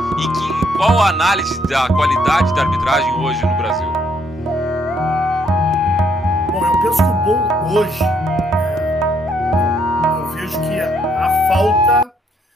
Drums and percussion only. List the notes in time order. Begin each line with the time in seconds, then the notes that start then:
0.12 tabla ke
0.24 tabla te
0.37 tabla te
0.50 tabla te
0.62 tabla ke
0.75 tabla te
0.88 tabla na, tabla ge
1.39 tabla te
1.51 tabla te
1.64 tabla ke
1.77 tabla te
1.90 tabla tin, tabla ge
2.16 tabla na
2.28 tabla ke
2.40 tabla na, tabla ge
2.67 tabla ge
2.92 tabla na
3.43 tabla tin, tabla ge
3.70 tabla na
3.95 tabla na
4.46 tabla tin
4.97 tabla tin
5.48 tabla na, tabla ge
5.74 tabla te
5.87 tabla ge
5.99 tabla na, tabla ge
6.24 tabla ge
6.49 tabla te
6.62 tabla te
6.74 tabla ke
6.87 tabla te
6.99 tabla na, tabla ge
7.50 tabla na
7.76 tabla na
8.01 tabla tin, tabla ge
8.27 tabla na
8.39 tabla ke
8.52 tabla na, tabla ge
8.77 tabla te
9.02 tabla na
9.53 tabla tin, tabla ge
10.04 tabla na
10.54 tabla tin
11.04 tabla tin
11.55 tabla na, tabla ge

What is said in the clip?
E que, qual a análise da qualidade da arbitragem hoje no Brasil? Bom, eu penso que o bom hoje, né, eu, eu vejo que a falta